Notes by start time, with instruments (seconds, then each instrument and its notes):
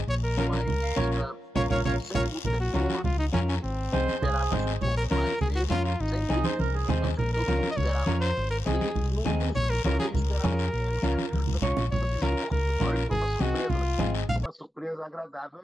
0.07 fingered electric bass A#1, trumpet C#5, long guiro
0.23 trumpet A#4
0.37 clean electric guitar C#4 F4 A#4, trumpet A#4, high conga, short guiro
0.53 trumpet A#4, high conga, short guiro
0.67 fingered electric bass C#2, low conga, long guiro
0.83 accordion F5
0.96 fingered electric bass A#1, clean electric guitar C#4 F4 A#4, accordion C#5, high conga, low conga, short guiro
1.12 accordion C#5, short guiro
1.56 fingered electric bass A#1, clean electric guitar C#4 F4 A#4, accordion A#4 C#5 F5, trumpet C#5, low conga, long guiro
1.70 fingered electric bass A#1, clean electric guitar C#4 F4 A#4, accordion A#4 C#5 F5, trumpet C#5, low conga, long guiro
1.85 fingered electric bass A#1, clean electric guitar C#4 F4 A#4, accordion A#4 C#5 F5, trumpet C#5, low conga, long guiro
2.14 fingered electric bass A#1, clean electric guitar C#4 F4 A#4, accordion A#4 C#5 F5, trumpet C#5, low conga, long guiro
2.44 fingered electric bass A#1, trumpet A#4, low conga, long guiro
2.60 trumpet F#4
2.74 fingered electric bass C#2, clean electric guitar C#4 F4 A#4, trumpet F#4, high conga, short guiro
2.89 high conga, short guiro
3.04 fingered electric bass C#2, trumpet F4, low conga, long guiro
3.19 trumpet D#4
3.33 fingered electric bass F2, clean electric guitar C#4 F4 A#4, trumpet C#4, high conga, low conga, short guiro
3.49 trumpet C#4, short guiro
3.63 fingered electric bass G#1, trumpet C4, long guiro
3.93 fingered electric bass C2, clean electric guitar C4 D#4 G#4, accordion C5, high conga, short guiro
4.08 high conga, short guiro
4.22 fingered electric bass C2, accordion G#4, low conga, long guiro
4.52 fingered electric bass G#1, clean electric guitar C4 D#4 G#4, accordion C5, high conga, low conga, short guiro
4.67 short guiro
4.81 fingered electric bass A#1, trumpet C#5, low conga, long guiro
4.97 trumpet A#4
5.11 fingered electric bass C#2, clean electric guitar C#4 F4 A#4, trumpet A#4, high conga, short guiro
5.26 high conga, short guiro
5.41 fingered electric bass C#2, trumpet G#4, low conga, long guiro
5.55 trumpet F#4
5.70 fingered electric bass F2, clean electric guitar C#4 F4 A#4, trumpet F4, high conga, low conga, short guiro
5.85 trumpet F4, short guiro
6.00 fingered electric bass G#1, trumpet D#4, long guiro
6.29 fingered electric bass C2, clean electric guitar C4 D#4 G#4, accordion G#4, high conga, short guiro
6.44 accordion C5, high conga, short guiro
6.59 fingered electric bass C2, accordion A#4, high conga, long guiro
6.75 accordion G#4
6.88 fingered electric bass D#2, clean electric guitar C4 D#4 G#4, accordion C5, low conga, short guiro
7.04 low conga, short guiro
7.18 fingered electric bass A#1, trumpet A#4, low conga, long guiro
7.33 trumpet A#4
7.48 fingered electric bass C#2, clean electric guitar C#4 F4 A#4, high conga, short guiro
7.63 high conga, short guiro
7.71 trumpet D#5
7.77 fingered electric bass C#2, trumpet C#5, low conga, long guiro
8.06 fingered electric bass F2, clean electric guitar C#4 F4 A#4, high conga, short guiro
8.20 trumpet C5, short guiro
8.37 fingered electric bass G#1, long guiro
8.51 trumpet A#4
8.66 fingered electric bass C2, clean electric guitar C4 D#4 G#4, trumpet G#4, high conga, short guiro
8.81 high conga, short guiro
8.95 fingered electric bass C2, low conga, long guiro
9.25 fingered electric bass D#2, clean electric guitar C4 D#4 G#4, high conga, low conga, short guiro
9.40 short guiro
9.55 fingered electric bass A#1, trumpet C#5, low conga, long guiro
9.70 trumpet A#4
9.84 fingered electric bass C#2, clean electric guitar C#4 F4 A#4, trumpet A#4, high conga, short guiro
10.00 trumpet G#4, high conga, short guiro
10.14 fingered electric bass C#2, trumpet A#4, low conga, long guiro
10.44 fingered electric bass F2, clean electric guitar C#4 F4 G#4, high conga, low conga, short guiro
10.59 short guiro
10.73 fingered electric bass A#1, long guiro
11.03 fingered electric bass C#2, clean electric guitar C#4 F4 A#4, high conga, short guiro
11.18 high conga, short guiro
11.33 fingered electric bass C#2, high conga, long guiro
11.47 low conga
11.62 fingered electric bass C2, clean electric guitar C#4 F4 C#5, low conga, short guiro
11.77 fingered electric bass A#1, low conga, short guiro
11.91 fingered electric bass A#1, trumpet C#5, low conga, long guiro
12.21 fingered electric bass C#2, clean electric guitar C#4 F4 A#4, trumpet A#4, high conga, short guiro
12.37 short guiro
12.51 fingered electric bass C#2, trumpet A#4, low conga, long guiro
12.81 fingered electric bass A#1, clean electric guitar C#4 F4 A#4, high conga, low conga, short guiro
12.96 short guiro
13.10 fingered electric bass G#1, trumpet G#4, low conga, long guiro
13.40 fingered electric bass C2, clean electric guitar C4 D#4 G#4, trumpet F#4, high conga, short guiro
13.55 short guiro
13.70 fingered electric bass C2, trumpet F4, low conga, long guiro
13.99 fingered electric bass G#1, clean electric guitar C4 D#4 G#4, high conga, low conga, short guiro
14.15 short guiro
14.29 fingered electric bass A#1, trumpet F5, low conga, long guiro